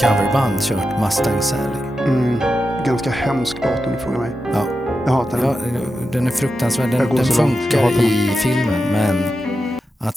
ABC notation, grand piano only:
X:1
M:6/8
L:1/16
Q:3/8=49
K:Fm
V:1 name="Grand piano"
[cfa]4 g2 [FAc]4 d2 | [Bdg]4 f2 [cd=e]4 G B | [CFA]6 z6 | z12 |]
V:2 name="Grand piano" clef=bass
[A,,,A,,]2 [A,CF]2 [A,CF]2 D,,2 [A,DF]2 [A,DF]2 | B,,,2 [B,DF]2 [B,DF]2 C,,2 [G,B,D]2 [G,B,D]2 | [F,,,F,,]2 [F,A,C]2 [F,A,C]2 [F,A,C]2 [F,A,C]2 [F,A,C]2 | F,,2 F,2 [A,C]2 F,,2 G,2 [G,=B,]2 |]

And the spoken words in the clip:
coverband kört Mustang Sally. Mm. Ganska hemsk låt om du frågar mig. Ja. Jag hatar den. Ja, den är fruktansvärd. Den, den funkar i filmen men att